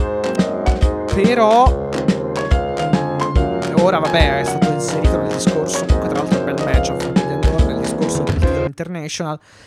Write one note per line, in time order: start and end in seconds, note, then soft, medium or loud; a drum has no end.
0.00 0.34 G#2 loud
0.00 3.31 G#3 medium
0.00 1.65 D#4 medium
0.00 1.65 F#4 medium
0.00 0.22 C5 medium
0.00 3.32 C5 medium
0.23 1.62 F#3 medium
0.23 1.63 A#3 soft
0.23 1.63 C4 medium
0.23 0.40 C5 medium
0.23 clap medium
0.23 closed hi-hat soft
0.38 0.76 F#2 medium
0.38 0.67 D#5 medium
0.38 snare loud
0.38 closed hi-hat medium
0.66 0.71 F#5 loud
0.66 kick medium
0.66 clap medium
0.66 closed hi-hat medium
0.75 snare soft
0.81 1.06 G#2 medium
0.81 1.21 D#5 medium
0.81 kick loud
0.81 closed hi-hat loud
1.10 1.22 A#2 medium
1.10 clap medium
1.10 closed hi-hat medium
1.24 1.48 C3 medium
1.24 snare loud
1.24 closed hi-hat medium
1.52 clap medium
1.52 closed hi-hat medium
1.60 snare soft
1.66 2.03 C#2 medium
1.66 5.01 C#3 medium
1.66 5.01 F4 medium
1.66 kick loud
1.66 closed hi-hat medium
1.94 3.32 D#3 medium
1.94 3.32 F3 medium
1.94 3.32 C4 medium
1.94 clap medium
1.94 closed hi-hat soft
2.08 2.45 D#2 medium
2.08 snare loud
2.08 closed hi-hat medium
2.36 2.52 C#5 medium
2.36 clap medium
2.36 closed hi-hat medium
2.44 snare soft
2.51 2.88 C#2 loud
2.51 2.77 F5 loud
2.51 kick loud
2.51 closed hi-hat loud
2.78 2.94 F5 loud
2.78 clap medium
2.78 closed hi-hat medium
2.93 3.30 F2 medium
2.93 3.22 G#5 medium
2.93 snare loud
2.93 closed hi-hat medium
3.21 3.36 C6 loud
3.21 clap medium
3.21 closed hi-hat medium
3.34 3.72 F#2 loud
3.34 6.69 F3 medium
3.34 4.02 F3 medium
3.34 4.02 G#3 medium
3.34 4.03 A#3 medium
3.34 5.02 A#4 medium
3.34 3.76 F5 loud
3.34 kick loud
3.34 closed hi-hat medium
3.63 clap medium
3.63 closed hi-hat soft
3.77 4.02 D#2 loud
3.77 snare loud
3.77 closed hi-hat medium
4.05 4.18 F2 medium
4.05 4.18 G#5 loud
4.05 clap medium
4.05 closed hi-hat medium
4.13 snare soft
4.19 4.57 F#2 medium
4.19 4.45 F3 soft
4.19 4.45 G#3 soft
4.19 4.45 A#3 medium
4.19 4.46 G#5 loud
4.19 kick loud
4.19 closed hi-hat loud
4.47 4.63 F#5 medium
4.47 clap medium
4.47 closed hi-hat medium
4.62 4.92 A#2 medium
4.62 5.01 F5 medium
4.62 snare loud
4.62 closed hi-hat medium
4.90 5.03 G2 medium
4.90 clap medium
4.90 closed hi-hat medium
5.03 5.41 G#2 loud
5.03 5.36 F#3 medium
5.03 5.36 A#3 soft
5.03 7.55 C4 medium
5.03 5.36 C4 medium
5.03 6.71 D#4 medium
5.03 8.38 G#4 medium
5.03 5.48 D#5 loud
5.03 kick loud
5.03 closed hi-hat medium
5.32 clap medium
5.32 closed hi-hat medium
5.47 5.83 F#2 medium
5.47 5.75 C5 medium
5.47 snare loud
5.47 closed hi-hat medium
5.75 5.80 C#5 medium
5.75 clap medium
5.75 closed hi-hat medium
5.82 snare soft
5.88 6.26 G#2 loud
5.88 6.14 F#3 soft
5.88 6.14 A#3 soft
5.88 6.14 C4 medium
5.88 6.33 D#5 medium
5.88 kick loud
5.88 closed hi-hat loud
6.17 clap medium
6.17 closed hi-hat medium
6.32 6.55 F#2 loud
6.32 6.58 C5 medium
6.32 snare loud
6.32 closed hi-hat medium
6.59 6.72 C2 medium
6.59 6.75 D#5 medium
6.59 clap medium
6.59 closed hi-hat medium
6.67 snare soft
6.73 7.10 C#2 loud
6.73 7.57 C#3 medium
6.73 7.57 F3 medium
6.73 7.54 F3 medium
6.73 7.54 C4 medium
6.73 7.55 D#4 medium
6.73 7.14 F5 medium
6.73 kick loud
6.73 closed hi-hat medium
7.01 clap loud
7.01 closed hi-hat soft
7.16 7.52 D#2 medium
7.16 8.24 G#5 medium
7.16 snare loud
7.16 closed hi-hat medium
7.44 kick medium
7.44 clap medium
7.44 closed hi-hat medium
7.52 snare soft
7.58 8.03 C2 loud
7.58 8.42 E3 medium
7.58 8.39 G#3 medium
7.58 8.39 A#3 medium
7.58 8.42 A#3 medium
7.58 8.42 C4 medium
7.58 8.39 E4 medium
7.58 kick loud
7.58 closed hi-hat loud
7.85 clap medium
7.85 closed hi-hat medium
8.01 8.29 E2 loud
8.01 snare medium
8.15 high tom medium
8.28 clap medium
8.28 mid tom medium
8.36 floor tom medium
8.42 8.67 C#2 medium
8.42 8.67 C#3 medium
8.42 8.67 D#3 medium
8.42 8.67 C4 medium
8.42 8.67 C#4 medium
8.42 8.67 D#4 medium
8.42 8.67 F4 medium
8.42 8.67 C5 loud
8.42 8.67 C5 medium
8.42 kick loud
8.42 crash medium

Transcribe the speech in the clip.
però mm, ora vabbè è stato inserito nel discorso comunque tra l'altro bel match a Forbidden Door nel discorso per il titolo international